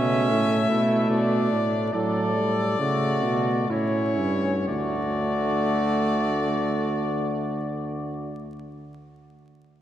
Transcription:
Already playing: B2 A3 C#4 E5
0.31 A2
0.70 B2 E4
1.10 B2 D4 D5
1.52 A2
1.93 A2 F#3 A4 D5
2.35 G3
2.79 C#3 A3 F#4
3.24 B2
3.69 A2 C#4 E4 C#5
4.17 G2
4.68 D2 A3 F#4 D5

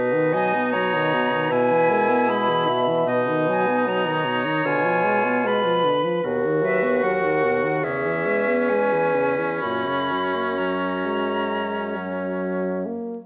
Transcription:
Already playing: B2 D#4 B4
0.13 D#3
0.33 F#3 D#5 G#5
0.54 B3
0.72 F#3 C#5 A#5
0.94 D#3
1.14 B2
1.33 D#3
1.50 B2 E4 B4 G#5
1.71 E3
1.89 G#3 A#4
2.09 B3
2.28 G#3 G#4 B5
2.49 E3
2.68 B2 E5
2.88 E3
3.08 B2 D#4 D#5
3.28 D#3
3.48 F#3 G#5
3.68 B3
3.87 F#3 C#5 A#5
4.06 D#3
4.25 B2
4.45 D#3
4.64 B2 D3 F4 G#5
4.85 F3
5.04 G#3
5.24 B3
5.45 G#3 B4 B5
5.64 F3
5.84 D3
6.04 F3
6.24 D#2 B2 F#4 A#4
6.45 D#3
6.62 F#3 B4 E5
6.83 B3
7.03 F#3 A#4 F#5
7.23 D#3
7.45 B2
7.64 D#3
7.84 E2 C#3 C#4 G#4 E5
8.06 E3
8.26 G#3 B4
8.48 B3
8.69 G#3 G#5
8.92 E3
9.15 C#3
9.39 E3
9.60 F#2 A#2 F#4 B5
9.87 C#3
10.11 F#3
10.35 A#3
10.58 F#3 A#5
11.05 G#3
11.96 F#3
12.86 A#3

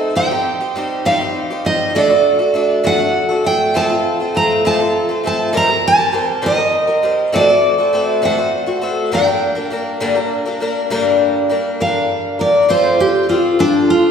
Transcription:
Already playing: A3 C4 D#4 A4
0.15 C3 G3 C4 D#4 G4 G5
0.31 C4 D#4 G4
0.61 C4 D#4 G4
0.75 G3 C4 D#4 G4
1.05 C3 G3 C4 D#4 G4 F5
1.20 C4 D#4 G4
1.50 C4 D#4 G4
1.65 G3 C4 D#4 G4 D#5
1.95 D3 A3 D4 F#4 A4 D5
2.09 D4 F#4 A4
2.39 D4 F#4 A4
2.54 A3 D4 F#4 A4
2.84 D3 A3 D4 F#4 A4 F#5
2.98 D4 F#4 A4
3.29 D4 F#4 A4
3.44 A3 D4 F#4 A4 G5
3.74 F3 A3 C4 F4 A4 A5
3.89 C4 F4 A4
4.20 C4 F4 A4
4.35 A3 C4 F4 A4 A#5
4.65 F3 A3 C4 F4 A4 A5
4.80 C4 F4 A4
5.09 C4 F4 A4
5.24 A3 C4 F4 A4 A5
5.53 D#3 G3 C4 G4 A#4
5.57 A#5
5.68 C4 G4 A#4
5.88 A5
5.98 C4 G4 A#4
6.12 G3 C4 G4 A#4
6.42 D#3 G3 C4 G4 A#4
6.46 D#5
6.58 C4 G4 A#4
6.87 C4 G4 A#4
7.03 G3 C4 G4 A#4
7.32 D3 A3 C4 F#4 A4 D5
7.48 C4 F#4 A4
7.78 C4 F#4 A4
7.93 A3 C4 F#4 A4
8.22 D3 A3 C4 F#4 A4 F#5
8.37 C4 F#4 A4
8.66 C4 F#4 A4
8.81 A3 C4 F#4 A4
9.11 G2 D3 G3 A#3 D4 A#4 G5
9.26 G3 A#3 D4 A#4
9.55 G3 A#3 D4 A#4
9.70 G3 A#3 D4 A#4
10.00 G2 D3 G3 A#3 D4 A#4
10.15 G3 A#3 D4 A#4
10.46 G3 A#3 D4 A#4
10.60 G3 A#3 D4 A#4
10.90 G2 D3 G3 A#3 D4 A#4
11.49 G3 A#3 D4 A#4
11.80 G2 D3 G3 A#3 D4 A#4 F5
12.39 G3 A#3 D4 A#4 D5
12.69 F3 C4 F4 A4 C5
13.00 G4
13.29 F3 C4 F4 A4
13.59 F3 C4 D4 F4 A4
13.90 F4

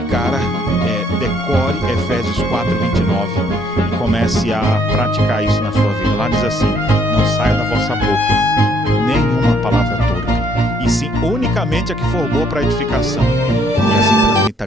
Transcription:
Already playing: D#3 A#3 D#4 F#4 A#4 F#5 A#5
0.10 F1 F2 F3 G#3 C#4 G#4 C#6
0.24 F2 G#3 C#4 F4
0.38 F1 F2 G#3 F4 G#4
0.53 F2 G#3 F4 G#4
0.67 F1 F2 G#3 C#4 C#5 D#5
0.81 F2 G#3 F4 F5
0.96 C#5 G#5
1.10 F2 G#3 C#4 D#5 C#6
1.24 F1 F2 G#3 F4 F5 G#5
1.39 C#5
1.52 F1 F2 G#3 C#4 G#4
1.66 F2 G#3 C#4 F4
1.81 F1 F2 G#3 F4 G#4 C5
1.95 F2 G#3 C#4
2.09 F1 F2 G#3 F4 D#5
2.23 F2 G#3 C#4 G#4 C#5
2.37 F1 F2 F3 G#3 C#4 C5
2.51 F2 G#3 F4
2.65 F1 F2 G#3 C#4 G#4
2.79 F2 G#3 F4 G#4
2.93 F1 F2 G#3 C#4 A#4 C#5
3.07 F2 G#3 F4 F5
3.22 G#5
3.35 F2 G#3 C#4 C#6
3.49 F1 F2 G#3 F4 G#4 G#5
3.63 C#5
3.77 F1 F2 G#3 C#4 G#4
3.91 F2 G#3 C#4 F4
4.06 F1 F2 G#3 F4 G#4
4.20 F2 G#3 C#4
4.34 F1 F2 G#3 F4
4.48 F2 G#3 C#4 G#4
4.62 G#1 G#2 C4 G#4 D#5 C6
4.77 D#3
4.89 G#1 G#2 C4 G#4 C6
5.05 D#4
5.17 G#1 G#2 C4 G#4 D#5 C6
5.33 C5
5.47 G#1 G#2 C4 G#4 D#5 C6
5.62 C#5 G#5
5.75 G#1 G#2 C4 G#4 C5 D#5 C6
5.90 G#4
6.03 G#1 G#2 C4 D#4 G#4 C6
6.19 D#3
6.31 G#1 G#2 C4 G#4 D#5 C6
6.46 D#3
6.60 G#1 G#2 C4 G#4 C6
6.75 D#3 F5
6.88 G#1 G#2 C4 G#4 D#5 C6
7.03 C4
7.17 G#1 G#2 D#3 C4 G#4 C6
7.31 D#4
7.44 G#1 G#2 C4 G#4 F5 C6
7.58 C5
7.72 G#1 G#2 C4 G#4 D#5 C6
7.86 F#5 G#5
8.01 G#1 G#2 C4 G#4 D#5 G#5 C6
8.29 G#1 G#2 C4 D#4 G#4 C6
8.43 D#3
8.57 G#1 G#2 C4 G#4 C6
8.71 D#3
8.85 G#1 G#2 C4 G#4 C6
9.00 D#3
9.14 A#1 A#2 D4 F4 A#4 A#5
9.28 F3
9.42 A#1 A#2 D4 F4 A#5
9.56 D4
9.70 A#1 A#2 D4 F4 F5 A#5
9.99 A#1 A#2 D4 F4 D5 A#5
10.13 D#5 F5
10.27 A#1 A#2 D4 F4 D5 F5 A#5
10.41 F4
10.56 A#1 A#2 D4 F4 A#5
10.70 F3
10.85 A#1 A#2 D4 F4 A#5
10.99 F3
11.13 A#1 A#2 D4 F4 A#5
11.27 F3 F#4
11.42 A#1 A#2 D4 F4 A#5
11.72 A#1 A#2 F3 D4 F4 A#5
11.87 D4
12.01 A#1 A#2 D4 F4 A#5
12.31 A#1 A#2 F4 D5 A#5
12.45 F5
12.61 A#1 A#2 F4 G#4 D5 A#5
12.76 F4
12.90 A#1 A#2 D3 D4 F4 F#4 D5 A#5
13.05 F3 G#4
13.19 A#1 A#2 C3 F4 A#4 C5 A#5
13.34 F3
13.49 A#1 A#2 D3 F4 D5 A#5
13.63 F3
13.77 G1 G2 A#2 G3 A3 G4 A#4 D5 A5 D6
13.91 A#3 A#4 D5
14.06 G3 G4 A#4
14.20 A#3 A#4 D5
14.34 G3 G4 A#4 G5

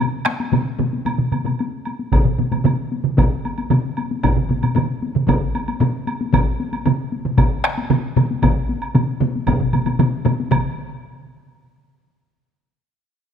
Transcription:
0.00 taiko high, high woodblock
0.25 taiko rim, taiko high
0.40 taiko high, high woodblock
0.52 taiko low-mid, taiko mid, taiko high, high woodblock
0.79 taiko low-mid, taiko mid, taiko high
0.93 taiko high
1.05 taiko low-mid, taiko mid, taiko high, high woodblock
1.19 taiko low-mid, taiko mid
1.32 taiko low-mid, taiko mid, taiko high, high woodblock
1.45 taiko low-mid, taiko mid, taiko high, high woodblock
1.59 taiko high, high woodblock
1.85 taiko high, high woodblock
1.99 taiko high
2.12 taiko, taiko low-mid, taiko mid, taiko high, high woodblock
2.25 taiko low-mid, taiko mid
2.38 taiko low-mid, taiko mid, taiko high
2.52 taiko low-mid, taiko mid, taiko high, high woodblock
2.64 taiko low-mid, taiko mid, taiko high, high woodblock
2.92 taiko high
3.04 taiko low-mid, taiko mid
3.17 taiko, taiko low-mid, taiko mid, taiko high, high woodblock
3.45 taiko high, high woodblock
3.58 taiko high, high woodblock
3.70 taiko low-mid, taiko mid, taiko high, high woodblock
3.97 taiko high, high woodblock
4.11 taiko high
4.23 taiko, taiko low-mid, taiko mid, taiko high, high woodblock
4.37 taiko low-mid, taiko mid
4.49 taiko low-mid, taiko mid, taiko high
4.62 taiko low-mid, taiko mid, taiko high, high woodblock
4.75 taiko low-mid, taiko mid, taiko high, high woodblock
5.03 taiko high
5.15 taiko low-mid, taiko mid
5.28 taiko, taiko low-mid, taiko mid, taiko high, high woodblock
5.55 taiko high, high woodblock
5.68 taiko high, high woodblock
5.80 taiko low-mid, taiko mid, taiko high, high woodblock
6.07 taiko high, high woodblock
6.21 taiko high
6.33 taiko, taiko low-mid, taiko mid, taiko high, high woodblock
6.60 taiko high
6.73 taiko high, high woodblock
6.86 taiko low-mid, taiko mid, taiko high, high woodblock
7.12 taiko high
7.25 taiko low-mid, taiko mid
7.38 taiko, taiko low-mid, taiko mid, taiko high, high woodblock
7.64 taiko rim, high woodblock
7.78 taiko high, high woodblock
7.90 taiko low-mid, taiko mid, taiko high, high woodblock
8.16 taiko low-mid, taiko mid, taiko high, high woodblock
8.31 taiko high
8.43 taiko, taiko low-mid, taiko mid, taiko high, high woodblock
8.69 taiko high
8.82 high woodblock
8.95 taiko low-mid, taiko mid, taiko high, high woodblock
9.20 taiko low-mid, taiko mid, taiko high
9.35 taiko high
9.47 taiko, taiko low-mid, taiko mid, taiko high, high woodblock
9.60 taiko low-mid, taiko mid
9.73 taiko low-mid, taiko mid, taiko high, high woodblock
9.86 taiko low-mid, taiko mid, taiko high, high woodblock
9.99 taiko low-mid, taiko mid, taiko high, high woodblock
10.25 taiko low-mid, taiko mid, taiko high, high woodblock
10.40 taiko high
10.51 taiko, taiko low-mid, taiko mid, taiko high, high woodblock

